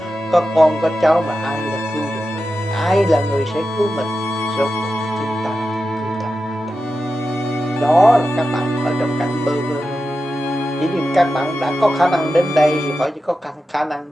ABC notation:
X:1
M:3/4
L:1/8
Q:1/4=56
K:A
V:1 name="Violin"
e2 a2 b2 | c'4 z2 | f2 a2 b2 | g2 c'2 d'2 |]
V:2 name="Violin"
c4 B2 | A6 | F6 | ^E4 F2 |]
V:3 name="Viola"
E6 | E6 | D6 | C6 |]
V:4 name="Cello" clef=bass
A,,4 G,,2 | A,,6 | B,,6 | C,4 D,2 |]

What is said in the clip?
Có con, có cháu mà ai đã cứu được mình? Ai là người sẽ cứu mình? Rốt cuộc là chính ta phải cứu ta mà thôi. Đó là các bạn ở trong cảnh bơ vơ. Chỉ như các bạn đã có khả năng đến đây, hỏi chỉ có khả năng